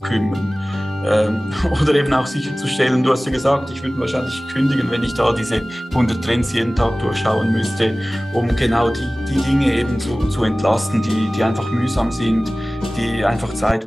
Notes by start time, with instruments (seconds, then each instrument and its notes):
Already playing: steel-string acoustic guitar G2 D3 G3 A#3 D4 G4, upright bass G2
0.35 steel-string acoustic guitar G3 A#3 D4, tin whistle F6
0.39 steel-string acoustic guitar G4
0.52 tin whistle G6
0.56 tin whistle F6
0.69 steel-string acoustic guitar G2 D3 G3, tin whistle D#6
0.73 steel-string acoustic guitar A#3 D4 G4, tin whistle F6
1.22 steel-string acoustic guitar G3 A#3 D4 G4
1.40 steel-string acoustic guitar G3 A#3 D4 G4
1.58 upright bass D2, tin whistle G6
1.84 steel-string acoustic guitar G3 A#3 D4 G4
2.08 upright bass G3
2.44 steel-string acoustic guitar G2 D3 G3 A#3 D4 G4
2.94 steel-string acoustic guitar G3 A#3 D4 G4
3.12 steel-string acoustic guitar G3 A#3 D4 G4
3.31 upright bass F2, steel-string acoustic guitar F3 C4 F4 G#4, tin whistle G6
3.36 tin whistle F6
3.81 steel-string acoustic guitar F3 C4 F4 G#4
4.18 steel-string acoustic guitar F3 C4 F4 G#4
4.68 steel-string acoustic guitar F3 C4 F4 G#4
4.86 steel-string acoustic guitar C4 F4 G#4
5.04 upright bass C2
5.29 steel-string acoustic guitar C4 F4 G#4
5.56 upright bass F3
5.91 upright bass F2, steel-string acoustic guitar F3 C4 F4 G#4, tin whistle F6
6.08 tin whistle F6 G6
6.25 tin whistle D#6 F6
6.41 upright bass G2, steel-string acoustic guitar F3 C4 F4 G#4
6.58 steel-string acoustic guitar C4 F4 G#4
6.76 steel-string acoustic guitar G2 D3 G3 A#3 D4 G4, upright bass G2, tin whistle G6, kick, snare
7.25 steel-string acoustic guitar G3 A#3 D4 G4, snare
7.62 steel-string acoustic guitar G2 D3 G3 A#3 D4 G4, snare
7.88 steel-string acoustic guitar G3 A#3 D4 G4
8.11 steel-string acoustic guitar G3 A#3 D4 G4, tin whistle A#6, snare
8.16 tin whistle G6
8.32 snare
8.48 upright bass D2, tin whistle G6, kick, snare
8.65 tin whistle G6 A#6
8.73 steel-string acoustic guitar G3 A#3 D4 G4
8.82 tin whistle F6 G6
8.98 steel-string acoustic guitar G3 A#3 D4 G4, snare
9.16 steel-string acoustic guitar G3 A#3 D4 G4
9.33 steel-string acoustic guitar G2 D3 G3 A#3 D4 G4, tin whistle G6, snare
9.38 tin whistle F6
9.84 steel-string acoustic guitar G3 A#3 D4 G4, snare
10.03 steel-string acoustic guitar G3 A#3 D4 G4, snare
10.20 steel-string acoustic guitar G2 D#3 G3 A#3 D#4 G4, upright bass G2, tin whistle D6, kick, snare
10.35 tin whistle D#6
10.72 steel-string acoustic guitar G3 A#3 D#4, snare
10.76 steel-string acoustic guitar G4
11.08 steel-string acoustic guitar G2 D#3 G3 A#3 D#4 G4, snare
11.33 steel-string acoustic guitar G3 A#3 D#4 G4
11.57 steel-string acoustic guitar G3 A#3 D#4 G4, snare
11.95 upright bass A#1, kick, snare
12.19 steel-string acoustic guitar G3 A#3 D#4 G4
12.43 steel-string acoustic guitar G3 A#3 D#4 G4, snare
12.80 steel-string acoustic guitar G2 D#3 G3 A#3 D#4 G4, snare
13.30 steel-string acoustic guitar G3 A#3 D#4 G4, snare
13.48 steel-string acoustic guitar G3 A#3 D#4 G4, snare
13.66 steel-string acoustic guitar G#2 D#3 G#3 C4 G#4